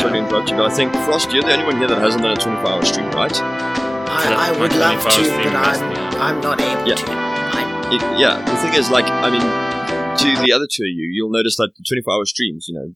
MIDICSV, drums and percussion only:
0, 0, Header, 1, 2, 480
1, 0, Start_track
1, 0, Key_signature, 0, "major"
1, 0, Tempo, 470958
1, 1442, Time_signature, 4, 2, 24, 8
1, 10658, End_track
2, 0, Start_track
2, 0, Title_t, "Drums"
2, 0, Note_on_c, 9, 36, 95
2, 5, Note_on_c, 9, 53, 88
2, 6, Note_on_c, 9, 38, 120
2, 102, Note_off_c, 9, 36, 0
2, 107, Note_off_c, 9, 53, 0
2, 108, Note_off_c, 9, 38, 0
2, 304, Note_on_c, 9, 53, 54
2, 309, Note_on_c, 9, 36, 87
2, 312, Note_on_c, 9, 38, 34
2, 406, Note_off_c, 9, 53, 0
2, 411, Note_off_c, 9, 36, 0
2, 414, Note_off_c, 9, 38, 0
2, 484, Note_on_c, 9, 36, 122
2, 485, Note_on_c, 9, 53, 75
2, 586, Note_off_c, 9, 36, 0
2, 587, Note_off_c, 9, 53, 0
2, 787, Note_on_c, 9, 38, 37
2, 790, Note_on_c, 9, 53, 65
2, 889, Note_off_c, 9, 38, 0
2, 892, Note_off_c, 9, 53, 0
2, 953, Note_on_c, 9, 53, 82
2, 957, Note_on_c, 9, 38, 115
2, 1055, Note_off_c, 9, 53, 0
2, 1059, Note_off_c, 9, 38, 0
2, 1264, Note_on_c, 9, 36, 94
2, 1268, Note_on_c, 9, 53, 58
2, 1366, Note_off_c, 9, 36, 0
2, 1370, Note_off_c, 9, 53, 0
2, 1441, Note_on_c, 9, 53, 83
2, 1443, Note_on_c, 9, 36, 115
2, 1543, Note_off_c, 9, 53, 0
2, 1545, Note_off_c, 9, 36, 0
2, 1745, Note_on_c, 9, 53, 67
2, 1847, Note_off_c, 9, 53, 0
2, 1921, Note_on_c, 9, 36, 95
2, 1925, Note_on_c, 9, 53, 78
2, 1926, Note_on_c, 9, 38, 127
2, 2023, Note_off_c, 9, 36, 0
2, 2027, Note_off_c, 9, 53, 0
2, 2028, Note_off_c, 9, 38, 0
2, 2222, Note_on_c, 9, 53, 51
2, 2229, Note_on_c, 9, 36, 82
2, 2324, Note_off_c, 9, 53, 0
2, 2331, Note_off_c, 9, 36, 0
2, 2403, Note_on_c, 9, 53, 74
2, 2404, Note_on_c, 9, 36, 125
2, 2505, Note_off_c, 9, 53, 0
2, 2506, Note_off_c, 9, 36, 0
2, 2705, Note_on_c, 9, 38, 37
2, 2708, Note_on_c, 9, 53, 58
2, 2807, Note_off_c, 9, 38, 0
2, 2810, Note_off_c, 9, 53, 0
2, 2874, Note_on_c, 9, 53, 82
2, 2878, Note_on_c, 9, 38, 127
2, 2976, Note_off_c, 9, 53, 0
2, 2980, Note_off_c, 9, 38, 0
2, 3184, Note_on_c, 9, 36, 98
2, 3190, Note_on_c, 9, 53, 61
2, 3286, Note_off_c, 9, 36, 0
2, 3292, Note_off_c, 9, 53, 0
2, 3353, Note_on_c, 9, 54, 78
2, 3363, Note_on_c, 9, 36, 114
2, 3365, Note_on_c, 9, 53, 89
2, 3455, Note_off_c, 9, 54, 0
2, 3465, Note_off_c, 9, 36, 0
2, 3467, Note_off_c, 9, 53, 0
2, 3657, Note_on_c, 9, 54, 60
2, 3665, Note_on_c, 9, 53, 64
2, 3759, Note_off_c, 9, 54, 0
2, 3767, Note_off_c, 9, 53, 0
2, 3827, Note_on_c, 9, 39, 102
2, 3827, Note_on_c, 9, 54, 104
2, 3840, Note_on_c, 9, 36, 105
2, 3846, Note_on_c, 9, 53, 81
2, 3847, Note_on_c, 9, 38, 120
2, 3929, Note_off_c, 9, 39, 0
2, 3929, Note_off_c, 9, 54, 0
2, 3942, Note_off_c, 9, 36, 0
2, 3948, Note_off_c, 9, 53, 0
2, 3949, Note_off_c, 9, 38, 0
2, 4138, Note_on_c, 9, 54, 54
2, 4147, Note_on_c, 9, 53, 49
2, 4149, Note_on_c, 9, 36, 86
2, 4154, Note_on_c, 9, 38, 31
2, 4239, Note_off_c, 9, 54, 0
2, 4249, Note_off_c, 9, 53, 0
2, 4251, Note_off_c, 9, 36, 0
2, 4256, Note_off_c, 9, 38, 0
2, 4315, Note_on_c, 9, 39, 74
2, 4315, Note_on_c, 9, 54, 75
2, 4323, Note_on_c, 9, 53, 76
2, 4324, Note_on_c, 9, 36, 125
2, 4417, Note_off_c, 9, 39, 0
2, 4417, Note_off_c, 9, 54, 0
2, 4425, Note_off_c, 9, 53, 0
2, 4426, Note_off_c, 9, 36, 0
2, 4621, Note_on_c, 9, 54, 57
2, 4628, Note_on_c, 9, 53, 65
2, 4723, Note_off_c, 9, 54, 0
2, 4730, Note_off_c, 9, 53, 0
2, 4796, Note_on_c, 9, 53, 87
2, 4798, Note_on_c, 9, 39, 104
2, 4798, Note_on_c, 9, 54, 106
2, 4800, Note_on_c, 9, 38, 127
2, 4898, Note_off_c, 9, 53, 0
2, 4900, Note_off_c, 9, 39, 0
2, 4900, Note_off_c, 9, 54, 0
2, 4902, Note_off_c, 9, 38, 0
2, 5105, Note_on_c, 9, 36, 89
2, 5108, Note_on_c, 9, 54, 59
2, 5115, Note_on_c, 9, 53, 63
2, 5207, Note_off_c, 9, 36, 0
2, 5210, Note_off_c, 9, 54, 0
2, 5217, Note_off_c, 9, 53, 0
2, 5277, Note_on_c, 9, 54, 82
2, 5285, Note_on_c, 9, 36, 127
2, 5291, Note_on_c, 9, 53, 85
2, 5379, Note_off_c, 9, 54, 0
2, 5387, Note_off_c, 9, 36, 0
2, 5393, Note_off_c, 9, 53, 0
2, 5574, Note_on_c, 9, 54, 59
2, 5594, Note_on_c, 9, 53, 67
2, 5676, Note_off_c, 9, 54, 0
2, 5696, Note_off_c, 9, 53, 0
2, 5752, Note_on_c, 9, 39, 92
2, 5752, Note_on_c, 9, 54, 95
2, 5762, Note_on_c, 9, 36, 97
2, 5771, Note_on_c, 9, 53, 79
2, 5772, Note_on_c, 9, 38, 123
2, 5854, Note_off_c, 9, 39, 0
2, 5854, Note_off_c, 9, 54, 0
2, 5864, Note_off_c, 9, 36, 0
2, 5873, Note_off_c, 9, 53, 0
2, 5874, Note_off_c, 9, 38, 0
2, 6061, Note_on_c, 9, 54, 50
2, 6068, Note_on_c, 9, 53, 53
2, 6069, Note_on_c, 9, 36, 83
2, 6163, Note_off_c, 9, 54, 0
2, 6170, Note_off_c, 9, 53, 0
2, 6171, Note_off_c, 9, 36, 0
2, 6235, Note_on_c, 9, 39, 74
2, 6235, Note_on_c, 9, 54, 72
2, 6244, Note_on_c, 9, 36, 127
2, 6248, Note_on_c, 9, 53, 76
2, 6337, Note_off_c, 9, 39, 0
2, 6337, Note_off_c, 9, 54, 0
2, 6346, Note_off_c, 9, 36, 0
2, 6350, Note_off_c, 9, 53, 0
2, 6544, Note_on_c, 9, 54, 61
2, 6546, Note_on_c, 9, 38, 36
2, 6549, Note_on_c, 9, 53, 69
2, 6646, Note_off_c, 9, 54, 0
2, 6648, Note_off_c, 9, 38, 0
2, 6651, Note_off_c, 9, 53, 0
2, 6713, Note_on_c, 9, 53, 86
2, 6717, Note_on_c, 9, 38, 120
2, 6723, Note_on_c, 9, 39, 97
2, 6723, Note_on_c, 9, 54, 105
2, 6815, Note_off_c, 9, 53, 0
2, 6819, Note_off_c, 9, 38, 0
2, 6825, Note_off_c, 9, 39, 0
2, 6825, Note_off_c, 9, 54, 0
2, 7024, Note_on_c, 9, 36, 93
2, 7027, Note_on_c, 9, 53, 65
2, 7035, Note_on_c, 9, 54, 64
2, 7126, Note_off_c, 9, 36, 0
2, 7129, Note_off_c, 9, 53, 0
2, 7137, Note_off_c, 9, 54, 0
2, 7200, Note_on_c, 9, 54, 87
2, 7202, Note_on_c, 9, 36, 127
2, 7203, Note_on_c, 9, 53, 82
2, 7302, Note_off_c, 9, 54, 0
2, 7304, Note_off_c, 9, 36, 0
2, 7305, Note_off_c, 9, 53, 0
2, 7502, Note_on_c, 9, 53, 66
2, 7502, Note_on_c, 9, 54, 59
2, 7604, Note_off_c, 9, 53, 0
2, 7604, Note_off_c, 9, 54, 0
2, 7678, Note_on_c, 9, 36, 104
2, 7679, Note_on_c, 9, 39, 99
2, 7679, Note_on_c, 9, 54, 96
2, 7680, Note_on_c, 9, 53, 76
2, 7681, Note_on_c, 9, 38, 116
2, 7779, Note_off_c, 9, 36, 0
2, 7781, Note_off_c, 9, 39, 0
2, 7781, Note_off_c, 9, 54, 0
2, 7782, Note_off_c, 9, 53, 0
2, 7783, Note_off_c, 9, 38, 0
2, 7977, Note_on_c, 9, 53, 51
2, 7984, Note_on_c, 9, 54, 58
2, 7985, Note_on_c, 9, 36, 95
2, 8079, Note_off_c, 9, 53, 0
2, 8086, Note_off_c, 9, 54, 0
2, 8087, Note_off_c, 9, 36, 0
2, 8152, Note_on_c, 9, 39, 79
2, 8152, Note_on_c, 9, 54, 75
2, 8156, Note_on_c, 9, 53, 74
2, 8160, Note_on_c, 9, 36, 119
2, 8254, Note_off_c, 9, 39, 0
2, 8254, Note_off_c, 9, 54, 0
2, 8258, Note_off_c, 9, 53, 0
2, 8262, Note_off_c, 9, 36, 0
2, 8459, Note_on_c, 9, 38, 38
2, 8460, Note_on_c, 9, 54, 57
2, 8462, Note_on_c, 9, 53, 67
2, 8561, Note_off_c, 9, 38, 0
2, 8562, Note_off_c, 9, 54, 0
2, 8564, Note_off_c, 9, 53, 0
2, 8629, Note_on_c, 9, 53, 85
2, 8633, Note_on_c, 9, 38, 126
2, 8637, Note_on_c, 9, 39, 101
2, 8637, Note_on_c, 9, 54, 101
2, 8731, Note_off_c, 9, 53, 0
2, 8735, Note_off_c, 9, 38, 0
2, 8739, Note_off_c, 9, 39, 0
2, 8739, Note_off_c, 9, 54, 0
2, 8940, Note_on_c, 9, 54, 62
2, 8941, Note_on_c, 9, 36, 90
2, 8943, Note_on_c, 9, 53, 61
2, 9042, Note_off_c, 9, 54, 0
2, 9043, Note_off_c, 9, 36, 0
2, 9045, Note_off_c, 9, 53, 0
2, 9112, Note_on_c, 9, 53, 82
2, 9115, Note_on_c, 9, 54, 82
2, 9119, Note_on_c, 9, 36, 126
2, 9214, Note_off_c, 9, 53, 0
2, 9217, Note_off_c, 9, 54, 0
2, 9220, Note_off_c, 9, 36, 0
2, 9413, Note_on_c, 9, 54, 60
2, 9417, Note_on_c, 9, 53, 59
2, 9515, Note_off_c, 9, 54, 0
2, 9519, Note_off_c, 9, 53, 0
2, 9584, Note_on_c, 9, 39, 93
2, 9584, Note_on_c, 9, 54, 92
2, 9598, Note_on_c, 9, 36, 105
2, 9598, Note_on_c, 9, 53, 82
2, 9599, Note_on_c, 9, 38, 127
2, 9686, Note_off_c, 9, 39, 0
2, 9686, Note_off_c, 9, 54, 0
2, 9700, Note_off_c, 9, 36, 0
2, 9700, Note_off_c, 9, 38, 0
2, 9700, Note_off_c, 9, 53, 0
2, 9896, Note_on_c, 9, 54, 53
2, 9898, Note_on_c, 9, 53, 53
2, 9905, Note_on_c, 9, 36, 89
2, 9905, Note_on_c, 9, 38, 33
2, 9998, Note_off_c, 9, 54, 0
2, 10000, Note_off_c, 9, 53, 0
2, 10007, Note_off_c, 9, 36, 0
2, 10007, Note_off_c, 9, 38, 0
2, 10070, Note_on_c, 9, 39, 75
2, 10070, Note_on_c, 9, 54, 78
2, 10078, Note_on_c, 9, 38, 61
2, 10082, Note_on_c, 9, 36, 123
2, 10172, Note_off_c, 9, 39, 0
2, 10172, Note_off_c, 9, 54, 0
2, 10180, Note_off_c, 9, 38, 0
2, 10184, Note_off_c, 9, 36, 0
2, 10376, Note_on_c, 9, 54, 59
2, 10402, Note_on_c, 9, 38, 79
2, 10478, Note_off_c, 9, 54, 0
2, 10504, Note_off_c, 9, 38, 0
2, 10557, Note_on_c, 9, 39, 100
2, 10557, Note_on_c, 9, 54, 106
2, 10565, Note_on_c, 9, 45, 83
2, 10658, Note_off_c, 9, 39, 0
2, 10658, Note_off_c, 9, 45, 0
2, 10658, Note_off_c, 9, 54, 0
2, 10658, End_track
0, 0, End_of_file